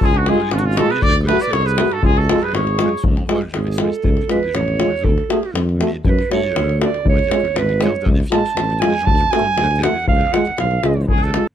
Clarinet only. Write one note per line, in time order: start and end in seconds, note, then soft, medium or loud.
0.03 0.15 F4 medium
0.14 0.28 D4 medium
0.27 0.54 F4 medium
0.52 0.59 C#4 medium
0.57 0.66 D4 medium
0.64 0.76 C#4 medium
0.75 0.89 F#4 medium
0.88 1.01 G#4 medium
1.00 1.14 A4 medium
1.25 1.42 G#4 medium
1.41 1.53 B4 medium
1.51 1.67 A4 medium
1.66 1.94 G#4 medium
1.92 2.03 F#4 medium
2.03 2.19 F4 medium
2.17 2.43 F#4 medium
2.42 2.54 G#4 medium
2.54 3.04 G#4 medium
3.54 3.80 G#4 medium
3.79 4.32 A4 loud
4.31 4.57 B4 medium
4.55 5.06 C#5 medium
5.05 5.30 A4 loud
5.32 5.55 G#4 medium
6.08 6.30 B4 medium
6.32 6.78 C#5 medium
6.85 7.06 D5 medium
7.09 7.60 C#5 loud
7.58 7.85 B4 medium
7.83 8.07 C#5 medium
8.32 8.81 A5 loud
8.80 9.08 G#5 loud
9.06 9.32 A5 loud
9.31 9.82 G#5 loud
9.83 10.06 F#5 medium
10.08 10.34 F5 loud
10.33 10.58 F#5 medium
10.60 11.06 F5 medium